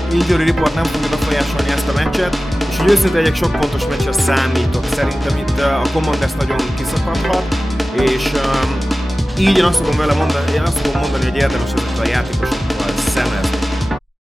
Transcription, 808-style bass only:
0.00 0.31 C2 medium
0.29 0.56 A1 medium
0.58 1.21 E1 medium
1.22 1.58 A1 medium
1.59 1.95 B1 medium
2.06 2.51 F#1 medium
2.52 3.06 A1 medium
3.26 4.17 E1 loud
4.19 4.73 E2 loud
4.74 5.01 F1 loud
5.02 6.21 C2 medium
6.22 6.49 A1 medium
6.50 7.13 E1 medium
7.15 7.50 A1 medium
7.52 7.87 B1 medium
7.98 8.62 F#1 medium
8.63 9.17 B1 medium
9.19 10.10 E1 loud
10.11 10.68 E2 loud
10.67 10.93 F1 loud
10.95 12.16 C2 medium
12.15 12.41 A1 medium
12.43 13.06 E1 medium
13.07 13.43 A1 loud
13.44 13.80 B1 medium
13.91 13.99 F#1 medium

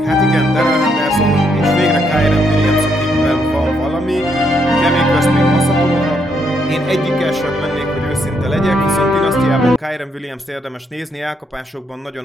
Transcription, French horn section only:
0.00 1.06 D#4 medium
0.08 1.06 C4 medium
1.11 2.09 B3 medium
1.11 2.09 D4 medium
2.13 6.26 C4 medium
2.13 4.13 D#4 medium
4.16 6.25 D4 medium
6.30 7.26 C4 medium
6.30 8.23 G4 medium
7.43 8.23 B3 soft
8.55 9.30 G3 medium
9.33 9.59 C4 medium
9.60 9.76 B3 medium

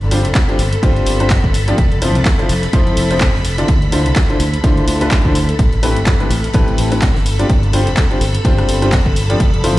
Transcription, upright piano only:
0.11 0.24 G3 medium
0.11 0.24 C4 medium
0.11 0.24 D4 medium
0.11 0.24 F4 medium
0.11 0.24 G4 medium
0.11 0.24 C5 loud
0.49 0.58 G3 medium
0.49 0.58 C4 medium
0.49 0.58 D4 medium
0.49 0.58 F4 medium
0.49 0.58 G4 medium
0.49 0.58 C5 medium
0.83 1.17 G3 loud
0.83 1.17 C4 medium
0.83 1.17 D4 medium
0.83 1.17 F4 medium
0.83 1.17 G4 medium
0.83 1.17 C5 loud
1.20 1.30 G3 medium
1.20 1.30 C4 medium
1.20 1.30 D4 medium
1.20 1.30 F4 medium
1.20 1.30 G4 medium
1.20 1.30 C5 medium
1.68 1.77 F3 medium
1.68 1.77 C4 medium
1.68 1.77 D4 medium
1.68 1.77 F4 medium
1.68 1.77 G4 medium
1.68 1.77 D5 medium
2.02 2.14 F3 medium
2.02 2.14 C4 medium
2.02 2.14 E4 medium
2.02 2.14 F4 medium
2.02 2.15 A4 medium
2.02 2.15 C5 loud
2.39 2.49 F3 medium
2.39 2.49 C4 medium
2.39 2.49 E4 medium
2.39 2.49 F4 medium
2.39 2.49 A4 medium
2.39 2.49 C5 medium
2.73 3.07 F3 medium
2.73 3.07 C4 medium
2.73 3.07 E4 medium
2.73 3.07 F4 medium
2.73 3.07 A4 medium
2.73 3.07 C5 loud
3.11 3.20 F3 medium
3.11 3.20 C4 medium
3.11 3.20 E4 medium
3.11 3.20 F4 medium
3.11 3.20 A4 medium
3.11 3.20 C5 medium
3.58 3.67 D3 medium
3.58 3.67 C4 medium
3.58 3.67 E4 medium
3.58 3.67 F4 medium
3.58 3.67 A4 medium
3.58 3.67 D5 medium
3.92 4.05 D3 medium
3.92 4.05 D4 medium
3.92 4.05 E4 medium
3.92 4.05 F4 medium
3.92 4.05 A4 medium
3.92 4.05 C5 loud
4.30 4.39 D3 medium
4.30 4.39 D4 medium
4.30 4.39 E4 medium
4.30 4.39 F4 medium
4.30 4.39 A4 medium
4.30 4.39 C5 medium
4.64 4.98 D3 medium
4.64 4.98 D4 medium
4.64 4.98 E4 medium
4.64 4.98 F4 medium
4.64 4.98 A4 medium
4.64 4.98 C5 loud
5.01 5.18 D3 loud
5.01 5.18 D4 medium
5.01 5.18 E4 medium
5.01 5.18 F4 medium
5.01 5.18 A4 medium
5.01 5.18 B4 loud
5.25 5.35 D3 medium
5.25 5.35 D4 medium
5.25 5.35 E4 medium
5.25 5.35 F4 medium
5.25 5.35 A4 medium
5.25 5.35 C5 medium
5.83 5.95 A2 medium
5.83 5.95 C4 medium
5.83 5.95 E4 medium
5.83 5.95 G4 medium
5.83 5.95 A4 medium
5.83 5.95 B4 medium
6.20 6.30 A2 medium
6.20 6.30 C4 medium
6.20 6.30 E4 medium
6.20 6.30 G4 medium
6.20 6.30 A4 medium
6.20 6.30 B4 medium
6.54 6.88 A2 medium
6.54 6.88 C4 medium
6.54 6.88 E4 medium
6.54 6.88 G4 medium
6.54 6.88 A4 medium
6.54 6.88 B4 loud
6.92 7.01 A2 medium
6.92 7.01 C4 medium
6.92 7.01 E4 medium
6.92 7.01 G4 medium
6.92 7.01 A4 medium
6.92 7.01 B4 medium
7.39 7.49 G3 medium
7.39 7.49 C4 medium
7.39 7.49 D4 medium
7.39 7.49 F4 medium
7.39 7.49 G4 medium
7.39 7.49 D5 medium
7.73 7.86 G3 medium
7.73 7.86 C4 medium
7.73 7.86 D4 medium
7.73 7.86 F4 medium
7.73 7.86 G4 medium
7.73 7.86 C5 loud
8.11 8.20 G3 medium
8.11 8.20 C4 medium
8.11 8.20 D4 medium
8.11 8.20 F4 medium
8.11 8.20 G4 medium
8.11 8.20 C5 medium
8.45 8.79 G3 loud
8.45 8.79 C4 medium
8.45 8.79 D4 medium
8.45 8.79 F4 medium
8.45 8.79 G4 medium
8.45 8.79 C5 loud
8.82 8.92 G3 medium
8.82 8.92 C4 medium
8.82 8.92 D4 medium
8.82 8.92 F4 medium
8.82 8.92 G4 medium
8.82 8.92 C5 medium
9.30 9.39 F3 medium
9.30 9.39 C4 medium
9.30 9.39 D4 medium
9.30 9.39 F4 medium
9.30 9.39 G4 medium
9.30 9.39 D5 medium
9.64 9.76 F3 medium
9.64 9.76 C4 medium
9.64 9.76 E4 medium
9.64 9.76 F4 medium
9.64 9.76 A4 medium
9.64 9.76 C5 loud

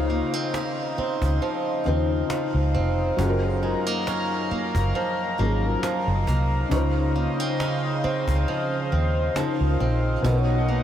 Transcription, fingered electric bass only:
0.00 0.21 C#2 loud
0.98 muted fingered electric bass stroke soft
1.22 1.38 C#2 medium
1.87 2.22 D#2 medium
2.54 2.76 C#2 medium
2.75 3.10 F1 medium
3.19 3.74 F#1 loud
4.51 muted fingered electric bass stroke soft
4.75 4.91 F#1 medium
5.39 5.75 G#1 medium
6.08 6.24 F#1 medium
6.28 6.63 C2 medium
6.72 7.27 C#2 medium
8.04 muted fingered electric bass stroke soft
8.28 8.44 C#2 medium
8.93 9.28 D#2 medium
9.61 9.77 C#2 medium
9.81 10.16 A#1 medium
10.25 10.80 B1 loud

